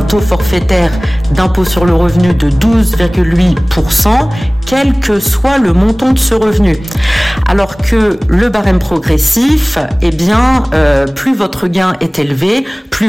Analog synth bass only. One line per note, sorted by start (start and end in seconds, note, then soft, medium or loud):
0.00 0.15 A1 loud
0.40 0.57 C2 medium
0.82 0.99 A1 loud
1.24 1.41 A1 loud
1.56 1.65 A1 medium
1.67 1.84 A1 medium
2.09 2.26 A2 loud
2.51 2.68 B1 loud
2.93 3.10 A1 loud
3.25 3.34 A1 medium
3.36 3.53 A1 loud
3.78 3.95 G1 medium
4.20 4.37 A2 medium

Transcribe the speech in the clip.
taux forfaitaire d'impôt sur le revenu de 12,8% quel que soit le montant de ce revenu. Alors que le barème progressif, eh bien, euh, plus votre gain est élevé, plus